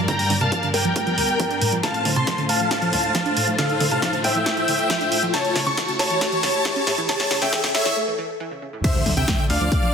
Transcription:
Already playing: string section G2 G3 A#4 D5, riser
0.08 synth pluck D3, supersaw synth G5 A#5, grand piano A#5, kick, closed hi-hat
0.19 open hi-hat
0.30 synth pluck D3, open hi-hat, mid tom
0.41 synth pluck C3, supersaw synth F5 A5, grand piano A5, closed hi-hat
0.52 synth pluck F3, kick, closed hi-hat
0.63 synth pluck D3, closed hi-hat
0.74 supersaw synth A#4 G5, grand piano G5, open hi-hat, mid tom
0.85 synth pluck F3
0.96 synth pluck A3, kick, closed hi-hat
1.07 synth pluck F3, closed hi-hat
1.18 synth pluck D2, open hi-hat
1.29 closed hi-hat
1.40 synth pluck F3, kick, closed hi-hat
1.51 synth pluck D4, closed hi-hat
1.61 synth pluck A2, open hi-hat
1.72 synth pluck F3, closed hi-hat
1.83 string section A2 A3 F4 C5, synth pluck D3, supersaw synth F5 A5, grand piano A5, kick, snare, closed hi-hat
1.94 closed hi-hat
2.05 synth pluck D3, open hi-hat, mid tom
2.16 synth pluck C3, supersaw synth A5 C6, grand piano C6, closed hi-hat
2.27 synth pluck F3, kick, snare, closed hi-hat
2.38 synth pluck D3, closed hi-hat
2.49 supersaw synth F5 A5, grand piano A5, open hi-hat
2.60 synth pluck F3, closed hi-hat
2.71 synth pluck A3, kick, snare, closed hi-hat
2.82 synth pluck F3, closed hi-hat
2.93 synth pluck D2, open hi-hat, mid tom
3.04 closed hi-hat
3.15 synth pluck F3, kick, snare, closed hi-hat
3.26 synth pluck D4, closed hi-hat
3.37 synth pluck A2, open hi-hat
3.48 synth pluck F3
3.58 synth pluck D3, supersaw synth A4 F5, grand piano F5, kick, snare, closed hi-hat
3.69 closed hi-hat
3.80 synth pluck D3, open hi-hat, mid tom
3.91 synth pluck C3, supersaw synth F5 A5, grand piano A5, closed hi-hat
4.02 synth pluck F3, kick, snare, closed hi-hat
4.13 synth pluck D3, closed hi-hat
4.24 supersaw synth E5 G5, grand piano G5, open hi-hat, mid tom
4.35 synth pluck F3, closed hi-hat
4.46 synth pluck A3, kick, snare, closed hi-hat
4.57 synth pluck F3, closed hi-hat
4.68 synth pluck D2, open hi-hat
4.79 closed hi-hat
4.90 synth pluck F3, kick, snare, closed hi-hat
5.01 synth pluck D4, closed hi-hat
5.12 synth pluck A2, open hi-hat
5.23 synth pluck F3, closed hi-hat
5.34 synth pluck C#3, string section E4 C#5, supersaw synth C#5 A5, grand piano A5, kick, snare, closed hi-hat
5.45 closed hi-hat
5.56 synth pluck C#3, snare, open hi-hat, mid tom
5.67 synth pluck C#3, supersaw synth A5 C#6, grand piano C#6, closed hi-hat
5.77 synth pluck E3, kick, snare, closed hi-hat
5.88 synth pluck C#3, closed hi-hat
5.99 supersaw synth C#5 A5, grand piano A5, snare, open hi-hat
6.10 synth pluck E3, closed hi-hat
6.21 synth pluck A3, kick, snare, closed hi-hat
6.32 synth pluck E3, closed hi-hat
6.43 synth pluck C#2, snare, open hi-hat, mid tom
6.54 closed hi-hat
6.65 synth pluck E3, kick, snare, closed hi-hat
6.76 synth pluck C#4, closed hi-hat
6.87 synth pluck A2, snare, open hi-hat
6.98 synth pluck E3, closed hi-hat
7.09 synth pluck C#3, supersaw synth C#5 A5, grand piano A5, kick, snare, closed hi-hat
7.20 snare, open hi-hat
7.31 synth pluck C#3, snare, open hi-hat, mid tom
7.42 synth pluck C#3, supersaw synth E5 G5, grand piano G5, snare, closed hi-hat
7.53 synth pluck E3, kick, snare, closed hi-hat
7.64 synth pluck C#3, snare, closed hi-hat
7.75 supersaw synth C#5 E5, grand piano E5, snare, open hi-hat, mid tom
7.86 synth pluck E3, snare, closed hi-hat
7.97 synth pluck A3
8.08 synth pluck E3
8.18 synth pluck E3
8.40 synth pluck E3
8.51 synth pluck C#3
8.62 synth pluck C#3
8.73 synth pluck A2
8.84 string section D3 D4 F4, synth pluck D3, supersaw synth C5 E5, grand piano E5, kick, closed hi-hat, crash, impact
8.95 analog synth bass D2, closed hi-hat
9.06 analog synth bass D2, synth pluck D3, open hi-hat, mid tom
9.17 analog synth bass D2, synth pluck C3, supersaw synth E5 G5, grand piano G5, closed hi-hat
9.28 synth pluck F3, kick, snare, closed hi-hat
9.39 synth pluck D3, closed hi-hat
9.50 analog synth bass D2, supersaw synth D5 F5, grand piano F5, open hi-hat
9.61 analog synth bass D2, synth pluck F3, closed hi-hat
9.72 synth pluck A3, kick, closed hi-hat
9.83 synth pluck F3, closed hi-hat

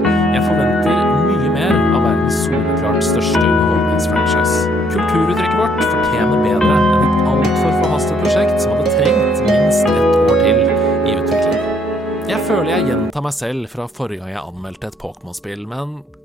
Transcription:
Already playing: harmonium E3 F#3 G#4, clean electric guitar A3 C#4 G#4
0.04 tine electric piano E2 E3 G#3 E4 F#4 D#5, clean electric guitar F#3, harmonium B3 D#5, pedal steel guitar F#4
0.47 clean electric guitar D#4
0.86 clean electric guitar B3 G#4, pedal steel guitar G#4
1.69 harmonium E2 A3 C#4 E4, tine electric piano E2 E3 A3 F#4 G#4 E5, clean electric guitar E3, pedal steel guitar G#4
2.52 clean electric guitar A3 C#4 G#4
2.94 tine electric piano A3 F#4 G#4 E5, clean electric guitar C#4
3.34 tine electric piano E2 E3 A3 F#4 B4 D#5, clean electric guitar E3, harmonium A3 B3 F#4 B4, pedal steel guitar B4
3.75 clean electric guitar D#4
4.16 clean electric guitar A3 D#4 F#4, pedal steel guitar B4
4.98 clean electric guitar A3, pedal steel guitar G#4
5.37 pedal steel guitar A4
5.78 clean electric guitar A3 D#4 F#4, pedal steel guitar B4
6.20 tine electric piano A3 F#4 B4 F#5, clean electric guitar D#4
6.60 tine electric piano E2 E3 G#3 F#4 C5 D#5, harmonium E2 F#3 G#3 C4 G#4, pedal steel guitar C5
7.02 clean electric guitar C4
7.42 clean electric guitar G#3 C4 F#4, steel-string acoustic guitar F#5
7.84 steel-string acoustic guitar E5
8.23 clean electric guitar G#3, steel-string acoustic guitar D#5
8.85 steel-string acoustic guitar C#5
9.05 clean electric guitar G#3 C4 F#4, steel-string acoustic guitar C5
9.45 tine electric piano G#3 F#4 C5 D#5, clean electric guitar C4, steel-string acoustic guitar D#5
9.86 tine electric piano E2 E3 A3 F#4 G#4 E5, clean electric guitar E3, harmonium A3 C#4 E4, pedal steel guitar G#4, steel-string acoustic guitar B4
10.28 clean electric guitar C#4, steel-string acoustic guitar C#5
10.68 clean electric guitar A3 C#4 G#4
11.31 steel-string acoustic guitar D#5
11.51 clean electric guitar A3, steel-string acoustic guitar E5
12.31 clean electric guitar A3, steel-string acoustic guitar D#5
12.36 clean electric guitar C#4 G#4
12.76 tine electric piano A3 F#4 G#4 E5, clean electric guitar C#4

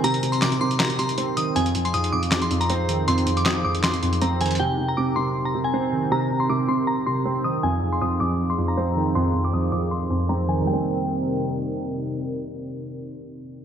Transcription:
Already playing: grand piano C3 D#3 C4, analog synth pad C3 C4 D#4 A#4
0.04 grand piano C3, synth bell A#5, closed hi-hat
0.14 closed hi-hat
0.23 grand piano C3, closed hi-hat
0.32 synth bell C6, closed hi-hat
0.42 grand piano C3, synth bell D6, snare, clap, closed hi-hat
0.52 closed hi-hat
0.61 grand piano C3, synth bell C6
0.71 closed hi-hat
0.80 synth bell A#5, snare, clap, closed hi-hat
0.90 closed hi-hat
0.99 grand piano C3, synth bell C6, closed hi-hat
1.09 closed hi-hat
1.18 grand piano C4, closed hi-hat
1.37 grand piano D#3, synth bell D#6, closed hi-hat
1.56 grand piano F2, analog synth pad F3 C4 G#4, synth bell G#5, closed hi-hat
1.66 closed hi-hat
1.75 grand piano F2, closed hi-hat
1.85 synth bell C6, closed hi-hat
1.94 grand piano F2, synth bell D#6, closed hi-hat
2.04 closed hi-hat
2.13 grand piano F2, synth bell D6
2.23 closed hi-hat
2.32 snare, clap, closed hi-hat
2.42 synth bell C6, closed hi-hat
2.51 grand piano F2, closed hi-hat
2.61 synth bell A#5, closed hi-hat
2.70 grand piano C4, closed hi-hat
2.89 grand piano D#3, closed hi-hat
3.08 grand piano F2, synth bell C6, closed hi-hat
3.18 closed hi-hat
3.27 grand piano F2, closed hi-hat
3.37 synth bell D6, closed hi-hat
3.46 grand piano F2, synth bell D#6, snare, clap, closed hi-hat
3.65 grand piano F2, synth bell D6
3.75 closed hi-hat
3.84 synth bell C6, snare, clap, closed hi-hat
3.94 closed hi-hat
4.03 grand piano F2, closed hi-hat
4.13 closed hi-hat
4.21 grand piano C4, synth bell A#5, closed hi-hat
4.41 grand piano D#3, synth bell G#5, closed hi-hat
4.46 closed hi-hat
4.51 closed hi-hat
4.55 closed hi-hat
4.60 grand piano C3, analog synth pad C3 A#4, synth bell G5
4.79 grand piano C3
4.88 synth bell A#5
4.97 grand piano C3, synth bell D6
5.16 grand piano C3, synth bell C6
5.45 synth bell A#5
5.55 grand piano C3
5.64 synth bell G#5
5.74 grand piano C4
5.93 grand piano D#3
6.11 grand piano C3, synth bell A#5
6.31 grand piano C3
6.40 synth bell C6
6.50 grand piano C3, synth bell D6
6.68 grand piano C3, synth bell C6
6.87 synth bell A#5
7.06 grand piano C3, synth bell C6
7.25 grand piano C4
7.44 grand piano D#3, synth bell D#6
7.63 grand piano F2, analog synth pad F3 D#4 G#4, synth bell G#5
7.82 grand piano F2
7.93 synth bell C6
8.02 grand piano F2, synth bell D#6
8.20 grand piano F2, synth bell D6
8.50 synth bell C6
8.58 grand piano F2
8.68 synth bell A#5
8.77 grand piano C4
8.96 grand piano D#3
9.15 grand piano F2, synth bell C6
9.34 grand piano F2
9.45 synth bell D6
9.53 grand piano F2, synth bell D#6
9.72 grand piano F2, synth bell D6
9.91 synth bell C6
10.10 grand piano F2
10.29 grand piano C4, synth bell A#5
10.48 grand piano D#3, synth bell G#5
10.61 grand piano D#3 G3
10.67 analog synth pad C3 C4 D#4 A#4, grand piano A#3, synth bell G5
10.73 grand piano C4

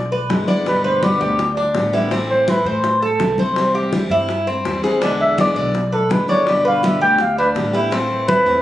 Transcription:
Already playing: upright bass B1, cuban tres D5
0.12 cuban tres B4, high bongo, high conga
0.30 upright bass G1, steel-string acoustic guitar D3 G#3 B3 E4, high bongo, low bongo, high conga
0.48 steel-string acoustic guitar D3 G#3 B3 E4, cuban tres D5, high bongo, high conga
0.66 steel-string acoustic guitar B2 D3 G3 B3 G4, muted trumpet B4, high bongo, high conga
0.84 cuban tres B4, muted trumpet C5, high conga
1.02 steel-string acoustic guitar B2 D3 G3 B3 G4, muted trumpet D5, high bongo, high conga
1.20 upright bass D2, cuban tres G4, high bongo, high conga
1.39 muted steel-string acoustic guitar stroke, high bongo, high conga
1.57 cuban tres D4, high bongo, high conga
1.74 upright bass A1, steel-string acoustic guitar D3 G3 B3 G4, high bongo, low bongo, high conga
1.93 steel-string acoustic guitar D3 G3 B3 G4, cuban tres E4, high bongo, high conga
2.11 steel-string acoustic guitar E3 A3 C4 E4, cuban tres C4, high bongo, high conga
2.30 muted trumpet C5, high conga
2.48 steel-string acoustic guitar E3 A3 C4 E4, cuban tres E4, muted trumpet B4, high bongo, high conga
2.65 upright bass A2, cuban tres C5, high bongo
2.84 muted steel-string acoustic guitar stroke, high bongo, high conga
3.02 cuban tres A4, high bongo, high conga
3.19 upright bass C2, steel-string acoustic guitar E3 A3 C4 E4, high bongo, low bongo, high conga
3.38 steel-string acoustic guitar A3 C4 E4, cuban tres C5, high bongo, high conga
3.56 steel-string acoustic guitar C3 E3 G3 C4 E4, high bongo, high conga
3.75 cuban tres G4, high conga
3.93 steel-string acoustic guitar C3 E3 G3 C4 E4, high bongo, high conga
4.10 upright bass G2, cuban tres E4, high bongo, high conga
4.29 muted steel-string acoustic guitar stroke, high bongo, high conga
4.47 cuban tres C4, high bongo, high conga
4.65 upright bass E2, steel-string acoustic guitar E3 G3 C4 E4, high bongo, low bongo, high conga
4.84 steel-string acoustic guitar E3 G3 C4 E4, cuban tres G#4, high bongo, high conga
5.02 steel-string acoustic guitar B2 D3 G#3 B3 E4, cuban tres D4, high bongo, high conga
5.21 muted trumpet E5, high conga
5.38 steel-string acoustic guitar B2 D3 G#3 B3 E4, cuban tres G#4, muted trumpet D5, high bongo, high conga
5.55 upright bass B1, cuban tres D5, high bongo
5.74 muted steel-string acoustic guitar stroke, high bongo, high conga
5.92 muted trumpet A4, cuban tres B4, high bongo, high conga
6.09 upright bass G1, steel-string acoustic guitar D3 G#3 B3 E4, muted trumpet B4, high bongo, low bongo, high conga
6.28 steel-string acoustic guitar D3 G#3 B3 E4, muted trumpet C#5, cuban tres D5, high bongo, high conga
6.47 steel-string acoustic guitar B2 D3 G3 B3 G4, muted trumpet D5, high bongo, high conga
6.65 cuban tres B4, muted trumpet F5, high conga
6.83 steel-string acoustic guitar B2 D3 G3 B3 G4, muted trumpet E5, high bongo, high conga
7.01 upright bass D2, cuban tres G4, muted trumpet G5, high bongo, high conga
7.19 muted trumpet F5, muted steel-string acoustic guitar stroke, high bongo, high conga
7.37 cuban tres D4, muted trumpet B4, high bongo, high conga
7.55 upright bass A1, steel-string acoustic guitar D3 G3 B3 G4, high bongo, low bongo, high conga
7.73 steel-string acoustic guitar D3 G3 B3 G4, cuban tres E4, high bongo, high conga
7.91 steel-string acoustic guitar E3 A3 C4 E4, cuban tres C4, high bongo, high conga
8.11 high conga
8.28 cuban tres E4, muted trumpet B4, high bongo, high conga
8.46 upright bass E2, steel-string acoustic guitar A3 C4 E4, high bongo, high conga

